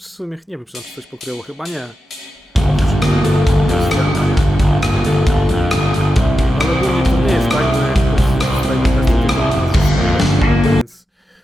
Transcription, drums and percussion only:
0.75 closed hi-hat
1.21 closed hi-hat
1.65 closed hi-hat
2.11 closed hi-hat
2.56 kick, closed hi-hat
2.79 kick, closed hi-hat
3.02 cross-stick, closed hi-hat
3.25 closed hi-hat
3.47 kick, closed hi-hat
3.69 closed hi-hat
3.91 cross-stick, closed hi-hat
4.15 closed hi-hat
4.37 kick, closed hi-hat
4.59 kick, closed hi-hat
4.82 cross-stick, closed hi-hat
5.04 closed hi-hat
5.27 kick, closed hi-hat
5.49 closed hi-hat
5.71 cross-stick, closed hi-hat
5.94 closed hi-hat
6.16 kick, closed hi-hat
6.38 kick, closed hi-hat
6.60 cross-stick, closed hi-hat
6.83 closed hi-hat
7.05 kick, closed hi-hat
7.28 closed hi-hat
7.50 cross-stick, closed hi-hat
7.74 closed hi-hat
7.96 kick, closed hi-hat
8.18 kick, closed hi-hat
8.40 cross-stick, closed hi-hat
8.63 closed hi-hat
8.85 kick, closed hi-hat
9.07 kick, closed hi-hat
9.29 cross-stick, closed hi-hat
9.51 closed hi-hat
9.74 kick, crash
10.19 snare, open hi-hat
10.41 kick
10.64 open hi-hat

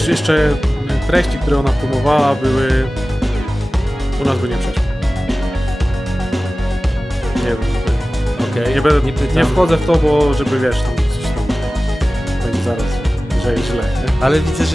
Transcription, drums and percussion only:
0.11 snare, closed hi-hat
0.24 closed hi-hat
0.37 open hi-hat
0.50 closed hi-hat
0.63 kick, closed hi-hat
0.89 kick, closed hi-hat
1.02 closed hi-hat
1.15 snare, closed hi-hat
1.28 closed hi-hat
1.41 open hi-hat
1.54 closed hi-hat
1.67 kick, closed hi-hat
1.79 closed hi-hat
1.93 closed hi-hat
2.06 closed hi-hat
2.18 snare, closed hi-hat
2.31 closed hi-hat
2.44 open hi-hat
2.57 closed hi-hat
2.70 kick, closed hi-hat
2.96 closed hi-hat
3.09 closed hi-hat
3.22 snare, closed hi-hat
3.35 closed hi-hat
3.48 open hi-hat
3.61 closed hi-hat
3.73 kick, closed hi-hat
3.86 closed hi-hat
3.99 closed hi-hat
4.12 closed hi-hat
4.25 snare, closed hi-hat
4.38 closed hi-hat
4.51 open hi-hat
4.64 closed hi-hat
4.77 kick, closed hi-hat
5.02 kick, closed hi-hat
5.16 closed hi-hat
5.29 snare, closed hi-hat
5.42 closed hi-hat
5.55 open hi-hat
5.68 closed hi-hat
5.80 kick, closed hi-hat
5.93 closed hi-hat
6.06 closed hi-hat
6.20 closed hi-hat
6.32 snare, closed hi-hat
6.45 closed hi-hat
6.58 open hi-hat
6.70 closed hi-hat
6.84 kick, closed hi-hat
7.10 closed hi-hat
7.23 closed hi-hat
7.35 snare, closed hi-hat
7.49 closed hi-hat
7.62 open hi-hat
7.74 closed hi-hat
7.87 kick, closed hi-hat, cabasa
8.00 closed hi-hat, cabasa
8.13 closed hi-hat, cabasa
8.26 closed hi-hat, cabasa
8.39 snare, closed hi-hat, cabasa
8.52 closed hi-hat, cabasa
8.65 open hi-hat, cabasa
8.78 closed hi-hat, cabasa
8.90 kick, closed hi-hat, cabasa
9.04 cabasa
9.16 kick, closed hi-hat, cabasa
9.29 closed hi-hat, cabasa
9.42 snare, closed hi-hat, cabasa
9.55 closed hi-hat, cabasa
9.68 open hi-hat, cabasa
9.81 closed hi-hat, cabasa
9.94 kick, closed hi-hat, cabasa
10.07 closed hi-hat, cabasa
10.20 closed hi-hat, cabasa
10.33 closed hi-hat, cabasa
10.46 snare, closed hi-hat, cabasa
10.59 closed hi-hat, cabasa
10.72 open hi-hat, cabasa
10.85 closed hi-hat, cabasa
10.97 kick, closed hi-hat, cabasa
11.11 cabasa
11.23 closed hi-hat, cabasa
11.36 closed hi-hat, cabasa
11.49 snare, closed hi-hat, cabasa
11.62 closed hi-hat, cabasa
11.75 open hi-hat, cabasa
11.88 closed hi-hat, cabasa
12.00 kick, closed hi-hat, cabasa
12.14 closed hi-hat, cabasa
12.27 closed hi-hat, cabasa
12.40 closed hi-hat, cabasa
12.53 snare, closed hi-hat, cabasa
12.66 closed hi-hat, cabasa
12.79 open hi-hat, cabasa
12.91 closed hi-hat, cabasa
13.05 kick, closed hi-hat, cabasa
13.17 cabasa
13.30 kick, closed hi-hat, cabasa
13.44 closed hi-hat, cabasa
13.56 snare, closed hi-hat, cabasa
13.69 closed hi-hat, cabasa
13.82 open hi-hat, cabasa
13.95 closed hi-hat, cabasa
14.07 kick, closed hi-hat, cabasa
14.21 closed hi-hat, cabasa
14.34 closed hi-hat, cabasa
14.47 closed hi-hat, cabasa
14.59 snare, closed hi-hat, cabasa

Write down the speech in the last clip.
Okej. jeszcze mm, treści, które ona promowała, były. U nas by nie przeszły. No. Nie wiem, by. Okej, nie, będę, nie nie wchodzę w to, bo żeby wiesz, tam coś tam będzie zaraz, że, że jest źle, nie? Ale widzę, że